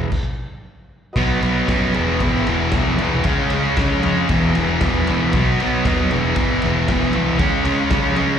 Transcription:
Already playing: E2 B2
0.12 kick, crash
1.13 B1 B2 F#3 F#4 B4 D#5, kick, crash
1.17 B3
1.41 B1 B2 F#3 B3, ride
1.68 F#2 B2 F#3 B3, kick, snare, ride
1.94 E1 E2 B2 E3 G#4 B4 E5, ride
2.20 G#1 E2 B2 E3, kick, ride
2.47 E1 E2 B2 E3, ride
2.72 E1, kick, snare, ride
2.76 E2 B2 E3
2.98 C2 E2 B2, ride
3.03 E3
3.23 C#2 C#3 G#4 C#5, kick, ride
3.27 G#3 C#4 F5
3.50 C#2 C#3, ride
3.55 G#3 C#4
3.77 C#2 C#3 G#3 C#4, kick, snare, ride
4.03 F2 C#3 G#3 C#4 D#5, ride
4.17 F5
4.28 E1 E2 B2 E3 G#4 B4 E5 G#5, kick, ride
4.55 E1 E2 B2 E3, ride
4.70 A#5
4.81 E1 E2 B2 E3 B5, kick, snare, ride
5.07 C#2 E2 B2 E3, ride
5.33 B1 B2 F#3 F#4 B4 D#5, kick, ride
5.37 B3
5.60 B1 B2 F#3 B3, ride
5.85 D#2 B2 F#3 B3, kick, snare, ride
6.10 E1 E2 B2 E3 G#4 B4 E5, ride
6.36 G#1 E2 B2 E3, kick, ride
6.62 E1 E2 B2, ride
6.66 E3
6.88 E1 E2 B2 E3, kick, snare, ride
7.13 C2 E2 B2 E3, ride
7.38 C#2 C#3 G#3 C#4 G#4 C#5 F5, kick, ride
7.64 C#2 C#3 G#3 C#4, ride
7.90 C#2 C#3 G#3 C#4, kick, snare, ride
8.16 C#2 C#3 G#3 C#4, ride

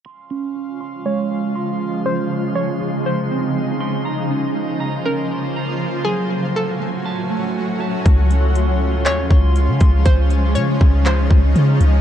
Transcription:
0.05 C#3 F3 G#3 C#4 F4 F5 C6
0.31 C#4
0.81 C6
1.06 G#3 C#5
1.56 C6
2.06 C#3 D#4 C5
2.55 C#5
2.81 C#3
3.06 C5 C6
3.31 C4
3.80 C6
4.05 F3 A#3 C#4 F4 C5 A#5
4.30 C#4
4.80 A#5
5.06 C#4 A#4
5.56 A#5
6.05 A2 F#3 A3 C#4 F#4 G#4 G#5
6.56 A4
6.81 F#3
7.06 A5
7.30 A3
7.80 A5
8.06 C#2 C#3 F3 G#3 C#4 F4 C6, kick, closed hi-hat
8.31 closed hi-hat
8.55 closed hi-hat
9.06 D#2 C#5, clap, closed hi-hat
9.30 C#2, kick
9.56 closed hi-hat
9.68 C#3
9.80 C#2, kick, closed hi-hat
10.06 C#2 D#4 C5, kick, closed hi-hat
10.30 closed hi-hat
10.55 C#3 C#5, closed hi-hat
10.81 C#2, kick
11.06 C5, clap, closed hi-hat
11.30 C#2, kick
11.56 C#3, closed hi-hat
11.81 C#2, closed hi-hat

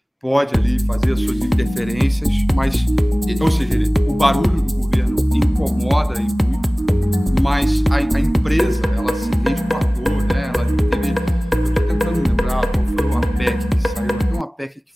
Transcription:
0.54 G#1 G#3, kick, shaker
0.68 shaker
0.79 shaker
0.92 shaker
1.03 G#3, kick, shaker
1.17 D#4, shaker
1.28 shaker
1.41 B3, shaker
1.52 G#3, kick, shaker
1.65 F#3, shaker
1.76 G#3, shaker
1.90 shaker
2.01 kick, shaker
2.14 shaker
2.25 F#1 G#3, shaker
2.39 shaker
2.49 F#3, kick, shaker
2.63 B3, shaker
2.74 A#1, shaker
2.87 D#4, shaker
2.98 G#4, kick, shaker
3.11 G#3, shaker
3.22 F#3, shaker
3.36 shaker
3.47 F#3, kick, shaker
3.60 shaker
3.71 G#1 D#4, shaker
3.85 shaker
3.96 G#4, kick, shaker
4.09 G#3, shaker
4.20 F#3, shaker
4.33 G#4, shaker
4.44 F#1 G#3, kick, shaker
4.58 shaker
4.69 shaker
4.82 shaker
4.93 G#3, kick, shaker
5.07 D#4, shaker
5.18 C#2, shaker
5.31 A#3, shaker
5.42 G#3, kick, shaker
5.56 F#3, shaker
5.67 G#3, shaker
5.80 shaker
5.91 kick, shaker
6.04 shaker
6.15 G#3, shaker
6.29 shaker
6.40 F#3, kick, shaker
6.53 A#3, shaker
6.64 kick, shaker
6.77 D#4, shaker
6.88 F#2 G#4, kick, shaker
7.02 G#3, shaker
7.13 F#3, shaker
7.26 F#1, shaker
7.37 F#3, kick, shaker
7.51 shaker
7.62 G#1 D#4, shaker
7.75 shaker
7.86 D#4, kick, shaker
8.00 A#3, shaker
8.11 F#1 A#3, shaker
8.24 A#3, shaker
8.35 A#1 G#3, kick, shaker
8.48 shaker
8.59 cross-stick, shaker
8.73 shaker
8.84 G#3, kick, cross-stick, shaker
8.97 D#4, shaker
9.08 cross-stick, shaker
9.22 A#3, shaker
9.33 G#3, kick, shaker
9.46 F3, cross-stick, shaker
9.57 G#3, shaker
9.71 cross-stick, shaker
9.81 kick, shaker
9.95 shaker
10.06 G#1 G#3, cross-stick, shaker
10.20 shaker
10.30 F3, kick, cross-stick, shaker
10.44 A#3, shaker
10.55 C#2, cross-stick, shaker
10.68 D#4, shaker
10.79 G#4, kick, shaker
10.92 G#3, cross-stick, shaker
11.03 F3, shaker
11.17 cross-stick, shaker
11.28 F3, kick, shaker
11.41 shaker
11.52 A#1 D#4, cross-stick, shaker
11.66 shaker
11.76 G#4, kick, cross-stick, shaker
11.90 G#3, shaker
12.01 F3, cross-stick, shaker
12.14 G#4, shaker
12.25 D#1 G#3, kick, shaker
12.39 cross-stick, shaker
12.50 shaker
12.63 cross-stick, shaker
12.74 G#3, kick, shaker
12.88 D#4, shaker
12.98 C#2, cross-stick, shaker
13.12 A#3, shaker
13.23 G#3, kick, cross-stick, shaker
13.36 F#3, shaker
13.47 G#3, cross-stick, shaker
13.61 shaker
13.72 kick, shaker
13.85 cross-stick, shaker
13.96 G#3, shaker
14.09 cross-stick, shaker
14.20 F#3, kick, shaker
14.34 A#3, shaker

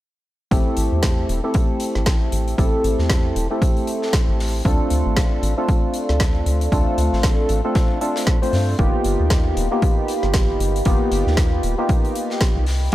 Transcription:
0.51 A1 A3 C4 E4 G4 A4 E5 G5 C6, kick, closed hi-hat
0.77 A1, closed hi-hat
0.92 E2
1.03 kick, snare, closed hi-hat
1.29 E1, closed hi-hat
1.44 A3 C4 E4 G4 A4
1.54 kick, closed hi-hat
1.80 closed hi-hat
1.95 A1, snare
2.06 kick, snare, closed hi-hat
2.32 A1, closed hi-hat
2.48 closed hi-hat
2.58 A1 A3 C4 E4 G4 A4, kick, closed hi-hat
2.84 A1, closed hi-hat
2.99 E2, snare
3.10 kick, snare, closed hi-hat
3.36 E1, closed hi-hat
3.51 A3 C4 E4 G4 A4
3.62 kick, closed hi-hat
3.77 closed hi-hat
3.87 closed hi-hat
4.02 snare
4.13 kick, snare, closed hi-hat
4.28 A1
4.40 snare, open hi-hat
4.65 D2 A3 C4 D4 F4 A4 D5 F5, kick, closed hi-hat
4.90 D2, closed hi-hat
5.06 A1
5.17 kick, snare, closed hi-hat
5.43 A1, closed hi-hat
5.57 A3 C4 D4 F4 A4
5.69 kick, closed hi-hat
5.94 closed hi-hat
6.09 D2, snare
6.20 kick, snare, closed hi-hat
6.46 D2, closed hi-hat
6.61 closed hi-hat
6.72 A3 C4 D4 F4 A4, kick, closed hi-hat
6.98 D2, closed hi-hat
7.13 A1, snare
7.23 kick, snare, closed hi-hat
7.49 A1, closed hi-hat
7.64 A3 C4 D4 F4 A4
7.75 kick, snare, closed hi-hat
8.01 A3 C4 D4 F4 A4, closed hi-hat
8.16 snare, closed hi-hat
8.27 kick, snare
8.42 A3 C4 D4 F4 C5, closed hi-hat
8.53 G2, snare, open hi-hat
8.78 G1 A#3 B3 D#4 F4 G4 D#5 F5 B5, kick, closed hi-hat
9.04 G1, closed hi-hat
9.20 D#2
9.30 kick, snare, closed hi-hat
9.56 D#1, closed hi-hat
9.71 A#3 B3 D#4 F4 G4
9.82 kick, closed hi-hat
10.08 closed hi-hat
10.23 G1, snare
10.33 kick, snare, closed hi-hat
10.60 G1, closed hi-hat
10.76 closed hi-hat
10.85 G1 A#3 B3 D#4 F4 G4 G5, kick, closed hi-hat
11.12 G1, closed hi-hat
11.27 D#2, snare
11.37 kick, snare, closed hi-hat
11.63 D#1, closed hi-hat
11.78 A#3 B3 D#4 F4 G4
11.89 kick, closed hi-hat
12.05 closed hi-hat
12.15 closed hi-hat
12.30 snare
12.41 kick, snare, closed hi-hat
12.56 C2
12.66 D5 E5 B5 D6, snare, open hi-hat

